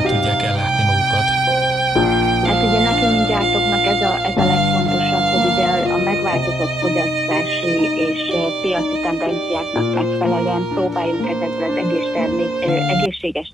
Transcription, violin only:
0, 0, Header, 1, 2, 480
1, 0, Start_track
1, 0, Key_signature, -3, "minor"
1, 0, Tempo, 960000
1, 1218, Time_signature, 4, 2, 24, 8
1, 2181, Tempo, 975610
1, 6458, End_track
2, 0, Start_track
2, 0, Title_t, "Violin"
2, 0, Program_c, 0, 40
2, 33, Note_on_c, 0, 77, 89
2, 274, Note_on_c, 0, 79, 105
2, 282, Note_off_c, 0, 77, 0
2, 1228, Note_on_c, 0, 77, 100
2, 1236, Note_off_c, 0, 79, 0
2, 1701, Note_off_c, 0, 77, 0
2, 1704, Note_on_c, 0, 77, 93
2, 2165, Note_off_c, 0, 77, 0
2, 2194, Note_on_c, 0, 77, 90
2, 2412, Note_off_c, 0, 77, 0
2, 2435, Note_on_c, 0, 77, 96
2, 2917, Note_on_c, 0, 75, 91
2, 2925, Note_off_c, 0, 77, 0
2, 4122, Note_on_c, 0, 74, 73
2, 4129, Note_off_c, 0, 75, 0
2, 4441, Note_on_c, 0, 75, 67
2, 4449, Note_off_c, 0, 74, 0
2, 4604, Note_on_c, 0, 74, 65
2, 4612, Note_off_c, 0, 75, 0
2, 4922, Note_on_c, 0, 72, 75
2, 4929, Note_off_c, 0, 74, 0
2, 5077, Note_off_c, 0, 72, 0
2, 5081, Note_on_c, 0, 70, 73
2, 5375, Note_off_c, 0, 70, 0
2, 5406, Note_on_c, 0, 70, 73
2, 5563, Note_on_c, 0, 72, 77
2, 5570, Note_off_c, 0, 70, 0
2, 6276, Note_on_c, 0, 77, 98
2, 6283, Note_off_c, 0, 72, 0
2, 6458, Note_off_c, 0, 77, 0
2, 6458, End_track
0, 0, End_of_file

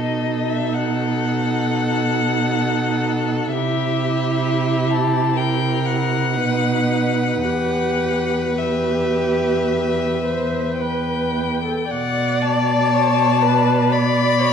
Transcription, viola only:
0, 0, Header, 1, 2, 480
1, 0, Start_track
1, 0, Key_signature, 1, "minor"
1, 0, Tempo, 931677
1, 1807, Time_signature, 4, 2, 24, 8
1, 2766, Tempo, 988468
1, 3246, Tempo, 1075269
1, 3726, Tempo, 1136364
1, 4686, Tempo, 1104972
1, 5646, Tempo, 1018676
1, 6126, Tempo, 970874
1, 6911, End_track
2, 0, Start_track
2, 0, Title_t, "Viola"
2, 0, Program_c, 0, 41
2, 0, Note_on_c, 0, 63, 35
2, 1814, Note_on_c, 0, 64, 45
2, 1822, Note_off_c, 0, 63, 0
2, 3250, Note_off_c, 0, 64, 0
2, 3252, Note_on_c, 0, 63, 39
2, 3727, Note_on_c, 0, 67, 34
2, 3733, Note_off_c, 0, 63, 0
2, 4165, Note_off_c, 0, 67, 0
2, 4209, Note_on_c, 0, 67, 45
2, 4905, Note_off_c, 0, 67, 0
2, 4924, Note_on_c, 0, 72, 39
2, 5163, Note_on_c, 0, 71, 35
2, 5170, Note_off_c, 0, 72, 0
2, 5527, Note_off_c, 0, 71, 0
2, 5529, Note_on_c, 0, 69, 35
2, 5640, Note_off_c, 0, 69, 0
2, 5642, Note_on_c, 0, 74, 57
2, 6124, Note_on_c, 0, 73, 57
2, 6131, Note_off_c, 0, 74, 0
2, 6367, Note_on_c, 0, 71, 57
2, 6375, Note_off_c, 0, 73, 0
2, 6614, Note_on_c, 0, 74, 63
2, 6621, Note_off_c, 0, 71, 0
2, 6845, Note_on_c, 0, 73, 55
2, 6853, Note_off_c, 0, 74, 0
2, 6911, Note_off_c, 0, 73, 0
2, 6911, End_track
0, 0, End_of_file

